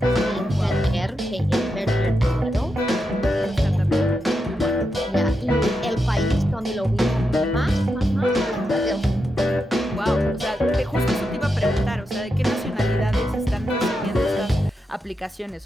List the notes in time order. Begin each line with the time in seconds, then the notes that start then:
0.02 B1 G3 B3 E4 G4 B4 E5
0.15 G3, snare, clap, closed hi-hat, muted conga, high conga
0.37 muted clean electric guitar stroke, high conga
0.49 G1, open hi-hat, low conga
0.70 F#1 G3 G4 B4 E5
0.84 E1 G3, kick, closed hi-hat, muted conga
1.19 A3, closed hi-hat
1.39 G1, muted clean electric guitar stroke
1.53 B3, snare, clap, closed hi-hat
1.71 muted clean electric guitar stroke, muted conga, high conga
1.87 A1 G4 B4 E5, closed hi-hat, low conga
2.08 A3, low conga
2.21 B1 G3 E4 B4, kick, closed hi-hat, muted conga
2.42 B3
2.55 E2, muted clean electric guitar stroke, kick, closed hi-hat
2.76 G3 B3 E4 B4
2.88 snare, clap, closed hi-hat, high conga
3.09 G3, muted conga, high conga
3.23 G4 B4 D5, muted clean electric guitar stroke, kick, open hi-hat, low conga
3.44 G3
3.58 G1 G3, kick, closed hi-hat
3.78 muted conga
3.91 G1 A3 E4 B4 D5, closed hi-hat
4.12 muted clean electric guitar stroke
4.26 B3, snare, clap, closed hi-hat, muted conga
4.46 muted fingered electric bass stroke, muted clean electric guitar stroke, muted conga, high conga
4.59 E2 E4 B4 D5, closed hi-hat, low conga
4.81 A3, low conga
4.94 G3 E4 B4, muted fingered electric bass stroke, closed hi-hat, muted conga
5.14 G2 B3 E4 B4 D5
5.28 muted clean electric guitar stroke, kick, closed hi-hat
5.48 D2 G3 B3 E4 B4 E5
5.62 G3, snare, clap, closed hi-hat, muted conga, high conga
5.83 muted clean electric guitar stroke, high conga
5.96 B1, open hi-hat, low conga
6.17 F#1 G3 E4 B4 E5
6.30 G1 G3, kick, closed hi-hat, muted conga
6.51 muted conga
6.65 A3, closed hi-hat
6.85 A1, muted clean electric guitar stroke
6.99 B1 B3, snare, clap, closed hi-hat, muted conga
7.18 muted clean electric guitar stroke, muted conga, high conga
7.33 E4 B4 E5, closed hi-hat, low conga
7.53 D2 A3, low conga
7.67 G2 G3 E4 B4, kick, closed hi-hat
7.87 B3, muted conga
8.01 G2, muted clean electric guitar stroke, kick, closed hi-hat
8.21 G3 B3 E4 B4
8.35 snare, clap, closed hi-hat, muted conga, high conga
8.56 G3, high conga
8.69 E4 B4 D5, muted clean electric guitar stroke, open hi-hat, low conga
8.90 G3
9.04 E1 G3, kick, closed hi-hat, muted conga
9.37 E1 A3 G4 B4 D5, closed hi-hat
9.59 muted clean electric guitar stroke
9.72 B3, snare, clap, closed hi-hat, muted conga
9.91 muted fingered electric bass stroke, muted clean electric guitar stroke, high conga
10.06 D2 G4 B4 D5, closed hi-hat, low conga
10.27 A3, low conga
10.39 G3 E4 B4, muted fingered electric bass stroke, closed hi-hat, muted conga
10.60 E2 B3 G4 B4 D5, muted conga
10.74 muted clean electric guitar stroke, kick, closed hi-hat
10.94 B1 G3 B3 E4 G4 B4 E5
11.08 G3, snare, clap, closed hi-hat, high conga
11.29 muted clean electric guitar stroke, muted conga, high conga
11.42 G1, open hi-hat, low conga
11.63 F#1 G3 G4 B4 E5
11.76 E1 G3, kick, closed hi-hat, muted conga
11.97 muted conga
12.11 A3, closed hi-hat
12.31 G1, muted clean electric guitar stroke
12.45 B3, snare, clap, closed hi-hat
12.65 muted clean electric guitar stroke, muted conga, high conga
12.79 A1 G4 B4 E5, closed hi-hat, low conga
12.99 A3, low conga
13.12 B1 G3 E4 B4, kick, closed hi-hat
13.33 B3, muted conga
13.47 E2, muted clean electric guitar stroke, kick, closed hi-hat
13.68 G3 B3 E4 B4
13.81 snare, clap, closed hi-hat, muted conga, high conga
14.02 G3, high conga
14.15 G4 B4 D5, muted clean electric guitar stroke, kick, open hi-hat, low conga
14.36 G3
14.49 G1 G3, kick, closed hi-hat, muted conga